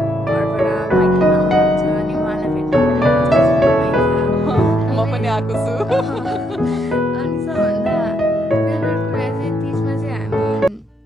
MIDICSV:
0, 0, Header, 1, 2, 480
1, 0, Start_track
1, 0, Key_signature, 3, "major"
1, 0, Tempo, 622407
1, 698, Time_signature, 3, 2, 24, 8
1, 1649, Tempo, 606061
1, 3569, Tempo, 634921
1, 4049, Tempo, 682594
1, 5025, Key_signature, 4, "major"
1, 5489, Tempo, 631579
1, 6449, Tempo, 607287
1, 8162, End_track
2, 0, Start_track
2, 0, Title_t, "Grand piano"
2, 0, Program_c, 0, 0
2, 0, Control_c, 0, 64, 127
2, 0, Note_on_c, 0, 33, 55
2, 0, Note_on_c, 0, 45, 55
2, 0, Note_on_c, 0, 49, 47
2, 0, Note_on_c, 0, 64, 47
2, 0, Note_on_c, 0, 69, 55
2, 0, Note_on_c, 0, 71, 51
2, 0, Note_on_c, 0, 73, 59
2, 0, Note_on_c, 0, 74, 68
2, 0, Note_on_c, 0, 76, 79
2, 177, Note_off_c, 0, 76, 0
2, 183, Note_off_c, 0, 73, 0
2, 207, Note_off_c, 0, 74, 0
2, 207, Note_on_c, 0, 74, 80
2, 223, Note_on_c, 0, 52, 50
2, 225, Note_off_c, 0, 69, 0
2, 225, Note_on_c, 0, 69, 56
2, 449, Note_off_c, 0, 69, 0
2, 453, Note_on_c, 0, 73, 80
2, 463, Note_on_c, 0, 69, 61
2, 464, Note_off_c, 0, 74, 0
2, 465, Note_off_c, 0, 64, 0
2, 476, Note_on_c, 0, 64, 51
2, 671, Note_off_c, 0, 45, 0
2, 672, Note_off_c, 0, 33, 0
2, 677, Note_off_c, 0, 49, 0
2, 683, Note_off_c, 0, 69, 0
2, 687, Note_off_c, 0, 52, 0
2, 697, Note_off_c, 0, 71, 0
2, 697, Note_on_c, 0, 71, 78
2, 699, Note_off_c, 0, 64, 0
2, 701, Note_off_c, 0, 73, 0
2, 705, Note_on_c, 0, 66, 67
2, 708, Control_c, 0, 64, 0
2, 711, Note_on_c, 0, 30, 60
2, 711, Note_on_c, 0, 42, 62
2, 841, Control_c, 0, 64, 127
2, 916, Note_off_c, 0, 71, 0
2, 920, Note_off_c, 0, 66, 0
2, 932, Note_on_c, 0, 75, 87
2, 939, Note_on_c, 0, 71, 65
2, 941, Note_on_c, 0, 51, 51
2, 1158, Note_off_c, 0, 71, 0
2, 1164, Note_on_c, 0, 78, 94
2, 1168, Note_off_c, 0, 75, 0
2, 1179, Note_on_c, 0, 63, 56
2, 1179, Note_on_c, 0, 75, 69
2, 1412, Note_off_c, 0, 51, 0
2, 1423, Note_on_c, 0, 51, 54
2, 1643, Note_off_c, 0, 63, 0
2, 1655, Note_on_c, 0, 63, 58
2, 1853, Note_off_c, 0, 78, 0
2, 1861, Note_off_c, 0, 75, 0
2, 1879, Note_off_c, 0, 51, 0
2, 1891, Note_on_c, 0, 51, 60
2, 2100, Note_off_c, 0, 30, 0
2, 2100, Note_off_c, 0, 42, 0
2, 2114, Note_off_c, 0, 63, 0
2, 2114, Note_on_c, 0, 73, 96
2, 2119, Note_off_c, 0, 51, 0
2, 2126, Note_on_c, 0, 40, 71
2, 2129, Note_on_c, 0, 28, 66
2, 2130, Note_on_c, 0, 69, 75
2, 2135, Control_c, 0, 64, 0
2, 2267, Control_c, 0, 64, 127
2, 2345, Note_on_c, 0, 74, 97
2, 2346, Note_off_c, 0, 69, 0
2, 2362, Note_off_c, 0, 73, 0
2, 2364, Note_on_c, 0, 49, 58
2, 2375, Note_on_c, 0, 71, 72
2, 2572, Note_off_c, 0, 74, 0
2, 2582, Note_on_c, 0, 76, 103
2, 2588, Note_off_c, 0, 71, 0
2, 2599, Note_on_c, 0, 52, 64
2, 2614, Note_on_c, 0, 73, 81
2, 2810, Note_off_c, 0, 73, 0
2, 2822, Note_on_c, 0, 73, 100
2, 2837, Note_off_c, 0, 76, 0
2, 2843, Note_on_c, 0, 61, 54
2, 2860, Note_on_c, 0, 69, 74
2, 3051, Note_off_c, 0, 28, 0
2, 3053, Note_off_c, 0, 40, 0
2, 3055, Note_off_c, 0, 73, 0
2, 3061, Note_off_c, 0, 49, 0
2, 3067, Note_off_c, 0, 52, 0
2, 3073, Note_on_c, 0, 71, 88
2, 3076, Note_off_c, 0, 61, 0
2, 3076, Note_off_c, 0, 69, 0
2, 3090, Note_on_c, 0, 40, 69
2, 3092, Control_c, 0, 64, 0
2, 3092, Note_on_c, 0, 28, 65
2, 3110, Note_on_c, 0, 68, 72
2, 3234, Control_c, 0, 64, 127
2, 3339, Note_on_c, 0, 56, 58
2, 3532, Note_off_c, 0, 71, 0
2, 3542, Note_off_c, 0, 28, 0
2, 3551, Note_off_c, 0, 68, 0
2, 3553, Note_on_c, 0, 69, 73
2, 3558, Note_off_c, 0, 40, 0
2, 3568, Note_off_c, 0, 56, 0
2, 3576, Control_c, 0, 64, 0
2, 3576, Note_on_c, 0, 45, 60
2, 3577, Note_on_c, 0, 33, 58
2, 3588, Note_on_c, 0, 64, 58
2, 3715, Control_c, 0, 64, 127
2, 3814, Note_on_c, 0, 61, 50
2, 4048, Note_on_c, 0, 57, 51
2, 4279, Note_off_c, 0, 61, 0
2, 4290, Note_on_c, 0, 61, 48
2, 4291, Note_on_c, 0, 76, 59
2, 4498, Note_off_c, 0, 69, 0
2, 4514, Note_off_c, 0, 64, 0
2, 4518, Note_off_c, 0, 76, 0
2, 4539, Note_on_c, 0, 78, 58
2, 4541, Note_on_c, 0, 52, 47
2, 4768, Note_off_c, 0, 78, 0
2, 4780, Note_off_c, 0, 61, 0
2, 4790, Note_on_c, 0, 61, 45
2, 4790, Note_on_c, 0, 78, 59
2, 4996, Note_off_c, 0, 57, 0
2, 5000, Note_off_c, 0, 45, 0
2, 5001, Note_off_c, 0, 33, 0
2, 5012, Note_off_c, 0, 78, 0
2, 5014, Note_off_c, 0, 52, 0
2, 5020, Note_on_c, 0, 68, 62
2, 5022, Note_off_c, 0, 61, 0
2, 5030, Note_on_c, 0, 40, 47
2, 5033, Note_on_c, 0, 59, 43
2, 5034, Control_c, 0, 64, 0
2, 5174, Control_c, 0, 64, 127
2, 5256, Note_on_c, 0, 71, 80
2, 5258, Note_on_c, 0, 47, 39
2, 5265, Note_off_c, 0, 68, 0
2, 5488, Note_on_c, 0, 52, 44
2, 5703, Note_off_c, 0, 59, 0
2, 5723, Note_on_c, 0, 75, 79
2, 5738, Note_on_c, 0, 56, 42
2, 5741, Note_off_c, 0, 71, 0
2, 5957, Note_on_c, 0, 76, 76
2, 5972, Note_off_c, 0, 52, 0
2, 5975, Note_off_c, 0, 75, 0
2, 5983, Note_on_c, 0, 52, 44
2, 6181, Note_off_c, 0, 47, 0
2, 6208, Note_on_c, 0, 75, 79
2, 6211, Note_off_c, 0, 76, 0
2, 6420, Note_off_c, 0, 40, 0
2, 6429, Note_off_c, 0, 75, 0
2, 6431, Note_off_c, 0, 56, 0
2, 6440, Note_off_c, 0, 52, 0
2, 6447, Note_on_c, 0, 73, 77
2, 6453, Note_on_c, 0, 64, 57
2, 6458, Control_c, 0, 64, 0
2, 6460, Note_on_c, 0, 45, 54
2, 6586, Control_c, 0, 64, 127
2, 6688, Note_on_c, 0, 52, 41
2, 6697, Note_off_c, 0, 73, 0
2, 6700, Note_on_c, 0, 71, 69
2, 6928, Note_off_c, 0, 45, 0
2, 6940, Note_on_c, 0, 45, 46
2, 6941, Note_off_c, 0, 71, 0
2, 6945, Note_on_c, 0, 61, 48
2, 6947, Note_on_c, 0, 69, 62
2, 7139, Note_off_c, 0, 64, 0
2, 7163, Note_off_c, 0, 52, 0
2, 7175, Note_on_c, 0, 52, 47
2, 7404, Note_off_c, 0, 45, 0
2, 7416, Note_on_c, 0, 45, 47
2, 7623, Note_off_c, 0, 61, 0
2, 7624, Note_off_c, 0, 69, 0
2, 7869, Note_off_c, 0, 52, 0
2, 7871, Note_off_c, 0, 45, 0
2, 7883, Note_on_c, 0, 45, 57
2, 7884, Note_on_c, 0, 69, 74
2, 7893, Note_on_c, 0, 61, 52
2, 7897, Control_c, 0, 64, 0
2, 8024, Control_c, 0, 64, 127
2, 8120, Note_on_c, 0, 54, 45
2, 8120, Note_on_c, 0, 73, 92
2, 8133, Note_off_c, 0, 69, 0
2, 8162, Note_off_c, 0, 45, 0
2, 8162, Note_off_c, 0, 54, 0
2, 8162, Note_off_c, 0, 61, 0
2, 8162, Note_off_c, 0, 73, 0
2, 8162, End_track
0, 0, End_of_file